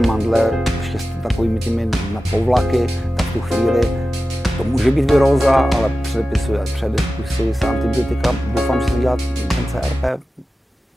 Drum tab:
HH |xxx-x-x-x-x-x-x-|xxx-x-x-x-xxx-x-|xxx-x-x-x-x-x-x-|x-x-x-x-x-xxx-x-|
CP |----x-------x---|----x-------x---|----x-------x---|----x-------x---|
SD |----o-------o-o-|----o-------o-o-|----o-------o-o-|----o-------o-o-|
BD |o---o---o---o---|o---o---o---o---|o---o---o---o---|o---o---o---o---|